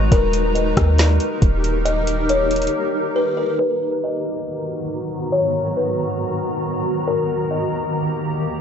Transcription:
Already playing: 808-style bass G#1
0.12 808-style bass D#1, ambient pad D#4 G4 A#4, kalimba A#4, kick, closed hi-hat
0.33 closed hi-hat
0.55 kalimba D#5, closed hi-hat
0.77 808-style bass D#2, kick, cross-stick, closed hi-hat
0.98 snare, closed hi-hat
1.20 closed hi-hat
1.42 808-style bass D#1, kick, closed hi-hat
1.64 closed hi-hat
1.85 kalimba D#5, closed hi-hat
2.07 closed hi-hat
2.29 kalimba C#5, closed hi-hat
2.51 closed hi-hat
2.56 closed hi-hat
2.62 closed hi-hat
2.67 closed hi-hat
3.16 kalimba B4
3.37 kalimba A#4
3.59 ambient pad G#2 D#3 B3 F#4 A#5, kalimba B4
4.04 kalimba D#5
5.32 kalimba C#5
5.77 kalimba B4
7.07 ambient pad D#2 A#3 G4, kalimba A#4
7.51 kalimba D#5

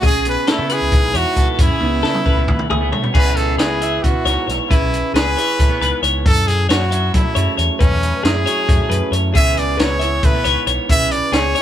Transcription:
0.03 picked electric bass C#2, clean electric guitar C#3 G#4, trumpet G#4, kick, closed hi-hat
0.15 picked electric bass B1
0.25 clean electric guitar B3, closed hi-hat
0.29 trumpet B4
0.47 clean electric guitar A3 A4, trumpet E4, snare, closed hi-hat
0.59 picked electric bass C#3, clean electric guitar B3
0.69 clean electric guitar E4 B4, trumpet G#4, closed hi-hat
0.81 picked electric bass C#2
0.92 picked electric bass C#2, clean electric guitar G#2, kick, closed hi-hat
1.03 picked electric bass B1
1.14 picked electric bass E2, clean electric guitar E4 C#5, trumpet F#4, closed hi-hat
1.36 picked electric bass C#2, clean electric guitar B3 A4, kick, closed hi-hat
1.51 trumpet F#4
1.59 picked electric bass F#2, clean electric guitar C#3 G#4, trumpet E4, kick, closed hi-hat
1.80 picked electric bass C#2, clean electric guitar B3, high tom
2.03 picked electric bass C#3, clean electric guitar B3 A4, snare
2.14 mid tom
2.26 clean electric guitar A3 B4, kick
2.37 picked electric bass C#2, clean electric guitar B3
2.47 clean electric guitar G#2, kick, mid tom
2.59 mid tom
2.70 picked electric bass C#2, clean electric guitar A3 G#4, mid tom
2.81 clean electric guitar B3
2.92 clean electric guitar A3 C#5, floor tom
3.02 clean electric guitar B3, floor tom
3.14 picked electric bass C#2, clean electric guitar C#3 E3 B3 E4 G#4, trumpet B4, kick, crash
3.36 picked electric bass C#2, trumpet A4, closed hi-hat
3.58 picked electric bass C#2, clean electric guitar E4 B4, trumpet G#4, snare, closed hi-hat
3.81 clean electric guitar E3 E5, closed hi-hat
4.03 picked electric bass C#3, clean electric guitar B3, trumpet F#4, kick, closed hi-hat
4.25 picked electric bass C#2, clean electric guitar G#2 C#5, snare, closed hi-hat
4.48 picked electric bass B1, clean electric guitar C#5, snare, closed hi-hat
4.69 picked electric bass B1, clean electric guitar C#3 B4, trumpet E4, kick, closed hi-hat
4.81 picked electric bass B1
4.94 closed hi-hat
5.14 picked electric bass C#2, clean electric guitar G#4, trumpet B4, snare, closed hi-hat
5.37 clean electric guitar E3 C#5, closed hi-hat
5.59 picked electric bass C#2, clean electric guitar A3, kick, closed hi-hat
5.69 clean electric guitar B3
5.80 picked electric bass C#2, clean electric guitar G#2 B4, closed hi-hat
6.03 picked electric bass C#2, clean electric guitar C#5, closed hi-hat
6.26 clean electric guitar F#2 A4, picked electric bass F#2, trumpet A4, kick, closed hi-hat
6.47 picked electric bass F#2, trumpet G#4, closed hi-hat
6.69 picked electric bass F#2, clean electric guitar C#4 C#5, trumpet F#4, snare, closed hi-hat
6.80 clean electric guitar E4
6.91 clean electric guitar F#3 E5, closed hi-hat
7.14 picked electric bass F#3, clean electric guitar A3, trumpet E4, kick, snare, closed hi-hat
7.35 picked electric bass F#2, clean electric guitar C#3 C#5, closed hi-hat
7.57 picked electric bass E2, clean electric guitar C#5, closed hi-hat
7.79 picked electric bass E2, clean electric guitar F#2 B4, trumpet C#4, kick, closed hi-hat
7.91 picked electric bass E2
8.03 closed hi-hat
8.23 picked electric bass F#2, clean electric guitar E4 G#4, trumpet G#4, snare, closed hi-hat
8.46 clean electric guitar F#3 C#5, closed hi-hat
8.69 picked electric bass F#2, clean electric guitar A3, kick, closed hi-hat
8.90 picked electric bass F#2, clean electric guitar C#3 B4, closed hi-hat
9.11 picked electric bass F#2, clean electric guitar C#5, closed hi-hat
9.34 picked electric bass C#2, clean electric guitar C#3 E3 B3 E4 G#4, trumpet E5, kick, closed hi-hat
9.57 picked electric bass C#2, trumpet D5, closed hi-hat
9.78 picked electric bass C#2, clean electric guitar F#4 B4, trumpet C#5, snare, closed hi-hat
9.90 clean electric guitar G#4
9.99 clean electric guitar E3 E5, closed hi-hat
10.23 picked electric bass C#3, clean electric guitar A3, trumpet B4, kick, closed hi-hat
10.35 clean electric guitar B3
10.45 picked electric bass C#2, clean electric guitar G#2 C#5, closed hi-hat
10.67 picked electric bass B1, clean electric guitar C#5, closed hi-hat
10.89 picked electric bass B1, clean electric guitar C#3 B4, trumpet E5, kick, closed hi-hat
11.00 picked electric bass B1
11.11 trumpet D5, closed hi-hat
11.32 picked electric bass C#2, clean electric guitar G#4, trumpet C#5, snare, closed hi-hat
11.55 clean electric guitar E3 C#5, snare, closed hi-hat

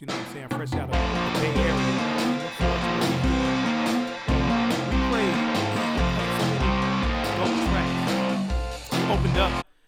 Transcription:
0.08 snare
0.51 mid tom
0.72 floor tom
0.91 distorted electric guitar F2 C3 F3, transistor combo organ A4 C5 F5, kick, crash
1.11 distorted electric guitar A#2 F3 A#3, transistor combo organ A4 C5 F5, crash
1.33 distorted electric guitar F2 C3, transistor combo organ A4 C5 D5, snare, tambourine, crash
1.55 distorted electric guitar C3 G3 C4, transistor combo organ G4 C5 G5, kick, crash
1.66 snare
1.77 crash
1.98 distorted electric guitar D#3 A#3 D#4, transistor combo organ A4 C5 F5, crash
2.18 snare, tambourine, crash
2.40 crash
2.58 distorted electric guitar F2 C3 F3, transistor combo organ A4 C5 F5, kick, crash
2.81 distorted electric guitar A#2 F3 A#3, transistor combo organ A4 C5 F5, crash
3.01 distorted electric guitar F2 C3, transistor combo organ A4 C5 F5, snare, tambourine, crash
3.21 distorted electric guitar C3 G3 C4, transistor combo organ G4 C5 G5, kick, crash
3.45 crash
3.63 distorted electric guitar D#3 A#3 D#4, transistor combo organ A4 C5 F5, crash
3.86 snare, tambourine, crash
4.07 crash
4.27 distorted electric guitar F2 C3 F3, transistor combo organ A4 C5 F5, kick, crash
4.48 distorted electric guitar A#2 F3 A#3, transistor combo organ A4 C5 F5, crash
4.69 distorted electric guitar F2 C3, transistor combo organ A4 C5 F5, snare, tambourine, crash
4.91 distorted electric guitar C3 G3 C4, transistor combo organ G4 C5 G5, kick, crash
5.12 crash
5.34 distorted electric guitar D#3 A#3 D#4, transistor combo organ A4 C5 F5, crash
5.55 distorted electric guitar G#2 D#3 G#3, snare, tambourine, crash
5.75 distorted electric guitar D#3 A#3 D#4, crash
5.97 distorted electric guitar F2 C3 F3, transistor combo organ A4 C5 F5, kick, crash
6.17 distorted electric guitar A#2 F3 A#3, transistor combo organ A4 C5 F5, crash
6.37 distorted electric guitar F2 C3, transistor combo organ A4 C5 F5, snare, tambourine, crash
6.58 distorted electric guitar C3 G3, transistor combo organ G4 C5 G5, kick, crash
6.62 distorted electric guitar C4
6.82 crash
7.01 distorted electric guitar D#3 A#3 D#4, transistor combo organ A4 C5 F5, kick, crash
7.23 distorted electric guitar G#2 D#3 G#3, snare, tambourine
7.44 distorted electric guitar D#3 A#3 D#4, snare
7.55 snare
7.65 distorted electric guitar F2 C3 F3, transistor combo organ A4 C5 F5, kick, crash
7.86 open hi-hat
8.06 distorted electric guitar C3 G3 C4, transistor combo organ A4 C5 F5, snare, open hi-hat, tambourine
8.29 open hi-hat
8.48 transistor combo organ A4 C5 F5, kick, open hi-hat
8.71 open hi-hat
8.89 distorted electric guitar F2 C3, transistor combo organ A4 C5 F5, snare, open hi-hat, tambourine
8.94 distorted electric guitar F3
9.13 distorted electric guitar F2 C3, kick, open hi-hat
9.25 snare
9.34 distorted electric guitar F2 C3 F3, transistor combo organ A4 C5 F5, kick, open hi-hat
9.55 open hi-hat

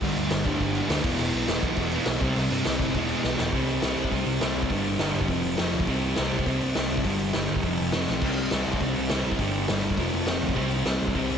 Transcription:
0.01 picked electric bass G1, distorted electric guitar G2 D3 G3, kick, crash
0.16 picked electric bass D2, crash
0.30 picked electric bass G1, snare, crash
0.45 picked electric bass D2, distorted electric guitar G2 D3 G3, kick, crash
0.60 picked electric bass G1, kick, crash
0.75 crash
0.89 picked electric bass D2, distorted electric guitar G2 D3 G3, snare, crash
1.03 picked electric bass E1, distorted electric guitar E2 B2 E3, kick, crash
1.19 picked electric bass E1, crash
1.33 picked electric bass B1, crash
1.47 picked electric bass E1, distorted electric guitar E2 B2 E3, snare, crash
1.63 picked electric bass B1, kick, crash
1.76 picked electric bass E1, kick, crash
1.91 distorted electric guitar E2 B2 E3, crash
2.06 picked electric bass B1, snare, crash
2.21 picked electric bass C2, distorted electric guitar C3 G3 C4, kick, crash
2.36 picked electric bass C2, crash
2.50 picked electric bass G2, crash
2.65 picked electric bass C2, distorted electric guitar C3 G3 C4, snare, crash
2.79 picked electric bass G1, kick, crash
2.94 picked electric bass E1, distorted electric guitar E2 B2 E3, kick, crash
3.09 crash
3.24 picked electric bass B1, snare
3.38 picked electric bass E1, distorted electric guitar E2 B2 E3, snare
3.52 picked electric bass C2, distorted electric guitar C3 G3 C4, kick, open hi-hat
3.67 open hi-hat
3.82 picked electric bass C2, distorted electric guitar C3 G3 C4, snare, open hi-hat
3.97 picked electric bass C2, open hi-hat
4.04 kick
4.11 picked electric bass C2, distorted electric guitar C3 G3 C4, kick, open hi-hat
4.26 picked electric bass C2, open hi-hat
4.41 picked electric bass C2, distorted electric guitar C3 G3 C4, snare, open hi-hat
4.55 picked electric bass C2, open hi-hat
4.63 kick
4.70 picked electric bass G1, distorted electric guitar G2 D3 G3, kick, open hi-hat
4.84 open hi-hat
4.99 picked electric bass G1, distorted electric guitar G2 D3 G3, snare, open hi-hat
5.13 picked electric bass G1, open hi-hat
5.21 kick
5.28 picked electric bass F1, distorted electric guitar F2 C3 F3, kick, open hi-hat
5.43 picked electric bass F1, open hi-hat
5.57 picked electric bass F1, distorted electric guitar F2 C3 F3, snare, open hi-hat
5.72 picked electric bass D2, open hi-hat
5.80 kick
5.87 picked electric bass C2, distorted electric guitar C3 G3 C4, kick, open hi-hat
6.02 open hi-hat
6.16 picked electric bass C2, distorted electric guitar C3 G3 C4, snare, open hi-hat
6.31 picked electric bass C2, open hi-hat
6.39 kick
6.46 picked electric bass C2, distorted electric guitar C3 G3 C4, kick, open hi-hat
6.61 picked electric bass C2, open hi-hat
6.75 picked electric bass C2, distorted electric guitar C3 G3 C4, snare, open hi-hat
6.90 picked electric bass C2, open hi-hat
6.97 kick
7.04 picked electric bass G1, distorted electric guitar G2 D3 G3, kick, open hi-hat
7.19 open hi-hat
7.33 picked electric bass G1, distorted electric guitar G2 D3 G3, snare, open hi-hat
7.48 picked electric bass G1, open hi-hat
7.56 kick
7.63 picked electric bass F1, distorted electric guitar F2 C3 F3, kick, open hi-hat
7.77 picked electric bass F1, open hi-hat
7.92 picked electric bass F1, distorted electric guitar F2 C3 F3, snare, open hi-hat
8.07 picked electric bass B1, snare
8.21 picked electric bass C2, distorted electric guitar C3 G3 C4, kick, crash
8.37 open hi-hat
8.51 picked electric bass C2, distorted electric guitar C3 G3 C4, snare, open hi-hat
8.66 picked electric bass C2, open hi-hat
8.73 kick
8.80 picked electric bass C2, distorted electric guitar C3 G3 C4, kick, open hi-hat
8.95 picked electric bass C2, open hi-hat
9.09 picked electric bass C2, distorted electric guitar C3 G3 C4, snare, open hi-hat
9.24 picked electric bass C2, open hi-hat
9.32 kick
9.39 picked electric bass G1, distorted electric guitar G2 D3 G3, kick, open hi-hat
9.54 open hi-hat
9.68 picked electric bass G1, distorted electric guitar G2 D3 G3, snare, open hi-hat
9.83 picked electric bass G1, open hi-hat
9.90 kick
9.97 picked electric bass F1, distorted electric guitar F2 C3 F3, kick, open hi-hat
10.12 picked electric bass F1, open hi-hat
10.26 picked electric bass F1, distorted electric guitar F2 C3 F3, snare, open hi-hat
10.42 picked electric bass D2, open hi-hat
10.49 kick
10.55 picked electric bass C2, distorted electric guitar C3 G3 C4, kick, open hi-hat
10.71 open hi-hat
10.85 picked electric bass C2, distorted electric guitar C3 G3 C4, snare, open hi-hat
11.00 picked electric bass C2, open hi-hat
11.08 kick
11.15 picked electric bass C2, distorted electric guitar C3 G3 C4, kick, open hi-hat
11.30 picked electric bass C2, open hi-hat

